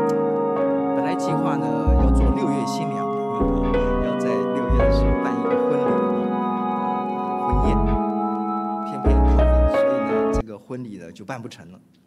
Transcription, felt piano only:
0, 0, Header, 1, 2, 480
1, 0, Start_track
1, 0, Key_signature, 5, "major"
1, 0, Tempo, 705882
1, 1351, Time_signature, 4, 2, 24, 8
1, 7077, End_track
2, 0, Start_track
2, 0, Title_t, "Felt piano"
2, 0, Program_c, 0, 0
2, 0, Control_c, 0, 64, 127
2, 0, Note_on_c, 0, 51, 59
2, 0, Note_on_c, 0, 56, 61
2, 0, Note_on_c, 0, 58, 63
2, 0, Note_on_c, 0, 61, 61
2, 0, Note_on_c, 0, 68, 76
2, 0, Note_on_c, 0, 70, 84
2, 367, Note_off_c, 0, 58, 0
2, 382, Note_on_c, 0, 73, 76
2, 398, Note_off_c, 0, 61, 0
2, 398, Note_on_c, 0, 61, 61
2, 401, Note_off_c, 0, 70, 0
2, 862, Note_off_c, 0, 61, 0
2, 867, Note_off_c, 0, 51, 0
2, 867, Note_on_c, 0, 51, 52
2, 869, Note_on_c, 0, 58, 48
2, 872, Note_on_c, 0, 61, 53
2, 1080, Note_off_c, 0, 73, 0
2, 1085, Note_off_c, 0, 51, 0
2, 1086, Note_off_c, 0, 58, 0
2, 1088, Note_off_c, 0, 61, 0
2, 1347, Note_on_c, 0, 49, 50
2, 1350, Note_off_c, 0, 56, 0
2, 1350, Note_on_c, 0, 56, 44
2, 1355, Note_on_c, 0, 60, 53
2, 1361, Control_c, 0, 64, 0
2, 1363, Note_off_c, 0, 68, 0
2, 1480, Control_c, 0, 64, 127
2, 1692, Note_off_c, 0, 49, 0
2, 1694, Note_off_c, 0, 56, 0
2, 1696, Note_off_c, 0, 60, 0
2, 2307, Note_on_c, 0, 49, 54
2, 2310, Note_on_c, 0, 55, 51
2, 2315, Note_on_c, 0, 59, 63
2, 2319, Control_c, 0, 64, 0
2, 2455, Control_c, 0, 64, 127
2, 2541, Note_on_c, 0, 71, 107
2, 2546, Note_off_c, 0, 59, 0
2, 2556, Note_on_c, 0, 59, 75
2, 2652, Note_off_c, 0, 49, 0
2, 2653, Note_off_c, 0, 55, 0
2, 3246, Note_off_c, 0, 59, 0
2, 3261, Note_on_c, 0, 73, 95
2, 3265, Note_on_c, 0, 54, 51
2, 3270, Note_on_c, 0, 58, 45
2, 3274, Note_on_c, 0, 59, 57
2, 3276, Note_on_c, 0, 61, 74
2, 3281, Control_c, 0, 64, 0
2, 3288, Note_off_c, 0, 71, 0
2, 3379, Control_c, 0, 64, 127
2, 3611, Note_off_c, 0, 54, 0
2, 3613, Note_off_c, 0, 58, 0
2, 3615, Note_off_c, 0, 59, 0
2, 3691, Note_off_c, 0, 61, 0
2, 3704, Note_on_c, 0, 70, 63
2, 3724, Note_off_c, 0, 73, 0
2, 3743, Note_on_c, 0, 71, 94
2, 3745, Note_off_c, 0, 70, 0
2, 3757, Note_on_c, 0, 59, 72
2, 3978, Note_off_c, 0, 59, 0
2, 3985, Note_on_c, 0, 68, 71
2, 3990, Note_on_c, 0, 54, 47
2, 3992, Note_on_c, 0, 58, 44
2, 3994, Note_on_c, 0, 59, 48
2, 3995, Note_off_c, 0, 71, 0
2, 3997, Note_on_c, 0, 56, 61
2, 4207, Note_off_c, 0, 54, 0
2, 4208, Note_off_c, 0, 58, 0
2, 4209, Note_off_c, 0, 59, 0
2, 4441, Note_off_c, 0, 68, 0
2, 4447, Note_off_c, 0, 56, 0
2, 5189, Note_on_c, 0, 56, 52
2, 5194, Note_on_c, 0, 57, 44
2, 5198, Note_on_c, 0, 64, 51
2, 5201, Control_c, 0, 64, 0
2, 5333, Control_c, 0, 64, 127
2, 6123, Note_off_c, 0, 56, 0
2, 6126, Note_off_c, 0, 57, 0
2, 6128, Note_off_c, 0, 64, 0
2, 6150, Note_on_c, 0, 68, 53
2, 6152, Note_on_c, 0, 57, 52
2, 6154, Note_on_c, 0, 61, 49
2, 6158, Note_on_c, 0, 63, 55
2, 6161, Control_c, 0, 64, 0
2, 6270, Control_c, 0, 64, 127
2, 6382, Note_on_c, 0, 75, 92
2, 6388, Note_off_c, 0, 63, 0
2, 6398, Note_on_c, 0, 63, 79
2, 6618, Note_off_c, 0, 63, 0
2, 6623, Note_on_c, 0, 73, 105
2, 6628, Note_off_c, 0, 61, 0
2, 6634, Note_off_c, 0, 75, 0
2, 6638, Note_on_c, 0, 61, 81
2, 6858, Note_off_c, 0, 61, 0
2, 6862, Note_on_c, 0, 69, 86
2, 6867, Note_off_c, 0, 57, 0
2, 6874, Note_off_c, 0, 73, 0
2, 6877, Note_on_c, 0, 57, 69
2, 7077, Note_off_c, 0, 57, 0
2, 7077, Note_off_c, 0, 68, 0
2, 7077, Note_off_c, 0, 69, 0
2, 7077, End_track
0, 0, End_of_file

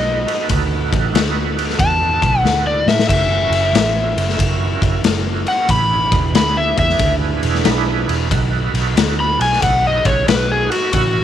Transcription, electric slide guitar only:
0, 0, Header, 1, 2, 480
1, 0, Start_track
1, 0, Tempo, 647948
1, 371, Time_signature, 4, 2, 24, 8
1, 3252, Tempo, 654308
1, 8270, End_track
2, 0, Start_track
2, 0, Title_t, "Electric slide guitar"
2, 0, Program_c, 0, 29
2, 0, Note_on_c, 0, 75, 109
2, 346, Note_off_c, 0, 75, 0
2, 1334, Note_on_c, 0, 81, 108
2, 1778, Note_off_c, 0, 81, 0
2, 1778, Note_on_c, 0, 78, 108
2, 1953, Note_off_c, 0, 78, 0
2, 1979, Note_on_c, 0, 74, 93
2, 2130, Note_off_c, 0, 74, 0
2, 2132, Note_on_c, 0, 76, 87
2, 2281, Note_off_c, 0, 76, 0
2, 2290, Note_on_c, 0, 76, 93
2, 3702, Note_off_c, 0, 76, 0
2, 4053, Note_on_c, 0, 78, 90
2, 4207, Note_off_c, 0, 78, 0
2, 4217, Note_on_c, 0, 83, 98
2, 4679, Note_off_c, 0, 83, 0
2, 4698, Note_on_c, 0, 83, 91
2, 4849, Note_off_c, 0, 83, 0
2, 4852, Note_on_c, 0, 76, 102
2, 5006, Note_off_c, 0, 76, 0
2, 5013, Note_on_c, 0, 76, 97
2, 5269, Note_off_c, 0, 76, 0
2, 6782, Note_on_c, 0, 83, 100
2, 6932, Note_off_c, 0, 83, 0
2, 6940, Note_on_c, 0, 80, 94
2, 7091, Note_off_c, 0, 80, 0
2, 7097, Note_on_c, 0, 78, 94
2, 7250, Note_off_c, 0, 78, 0
2, 7272, Note_on_c, 0, 75, 104
2, 7411, Note_on_c, 0, 73, 92
2, 7418, Note_off_c, 0, 75, 0
2, 7568, Note_off_c, 0, 73, 0
2, 7578, Note_on_c, 0, 71, 99
2, 7731, Note_off_c, 0, 71, 0
2, 7747, Note_on_c, 0, 68, 96
2, 7895, Note_off_c, 0, 68, 0
2, 7898, Note_on_c, 0, 66, 88
2, 8050, Note_off_c, 0, 66, 0
2, 8058, Note_on_c, 0, 66, 95
2, 8270, Note_off_c, 0, 66, 0
2, 8270, End_track
0, 0, End_of_file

